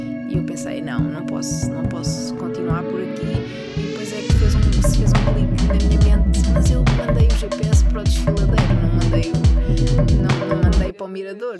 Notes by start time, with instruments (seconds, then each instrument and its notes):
Already playing: ambient pad B3 D4 E5, synth texture C#5
0.34 high conga
0.87 ambient pad A4, riser
0.99 high conga
1.51 high conga
1.62 low conga
1.84 low conga
2.06 high conga
2.70 high conga
3.22 high conga
3.34 low conga
3.76 high conga
4.30 wobble bass E1, ambient pad B3 E4 E5, kick, closed hi-hat, crash, sub drop
4.63 kick, closed hi-hat
4.73 closed hi-hat
4.84 high conga, low woodblock
4.94 closed hi-hat
5.06 low conga
5.15 wobble bass E1, snare, clap, closed hi-hat
5.27 low conga, low woodblock
5.37 wobble bass D1, high conga
5.58 wobble bass B1, closed hi-hat
5.70 low woodblock
5.80 closed hi-hat
5.91 closed hi-hat, high conga
6.01 kick, closed hi-hat
6.34 closed hi-hat
6.44 closed hi-hat
6.55 high conga, low woodblock
6.65 wobble bass G1, kick, closed hi-hat
6.87 wobble bass F#1, snare, clap, closed hi-hat
6.99 low woodblock
7.08 wobble bass E1, high conga, low woodblock
7.20 kick
7.30 closed hi-hat
7.51 closed hi-hat, low woodblock
7.63 closed hi-hat, high conga
7.73 ambient pad B4, kick, closed hi-hat
8.06 kick, closed hi-hat
8.16 closed hi-hat
8.27 high conga, low woodblock
8.37 wobble bass G1, closed hi-hat
8.49 low conga
8.58 wobble bass D1, snare, clap, closed hi-hat
8.70 low conga, low woodblock
8.80 high conga
9.01 closed hi-hat
9.13 low woodblock
9.23 closed hi-hat
9.34 closed hi-hat, high conga
9.44 kick, closed hi-hat
9.65 wobble bass E1
9.77 closed hi-hat
9.87 closed hi-hat
9.98 high conga, low woodblock
10.08 wobble bass G1, kick, closed hi-hat
10.19 low conga
10.30 snare, clap, closed hi-hat
10.41 low woodblock
10.51 high conga, low woodblock
10.63 wobble bass B1, kick
10.73 closed hi-hat